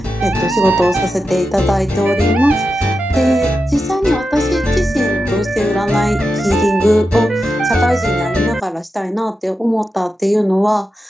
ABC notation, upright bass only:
X:1
M:4/4
L:1/8
Q:"Swing" 1/4=195
K:Dm
V:1 name="Upright bass" clef=bass
A,,,2 G,,,2 A,,,2 B,,,2 | D,,2 C,,2 G,,2 F,,2 | A,, z G,,2 E,,2 ^C,,2 | D,, z B,,, z C,,2 F,,,2 |
G,,,2 A,,,2 B,,,2 C,,2 | D,,2 E,, z F,,2 A,,2 | D,,2 F,,2 C,,2 D,,2 |]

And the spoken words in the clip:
えっと、仕事をさせていただいております。で実際に私自身どうして占いヒーリングを社会人でありながらしたいなって思ったっていうのは